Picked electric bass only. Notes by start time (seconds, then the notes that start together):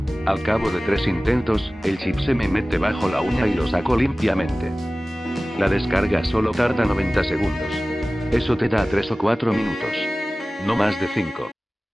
0.07 D#2
0.96 A#1
1.25 D#2
2.14 C#2
2.43 D#2
3.31 D#2
3.90 D#2
4.49 E2
5.67 B1
5.96 E2
6.85 C#2
7.14 D#2
8.02 A#1
8.32 D#2
8.78 D#2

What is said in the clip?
Al cabo de tres intentos, el chip se me mete bajo la uña y lo saco limpiamente. La descarga solo tarda 90 segundos. Eso te da tres o cuatro minutos. No más de cinco.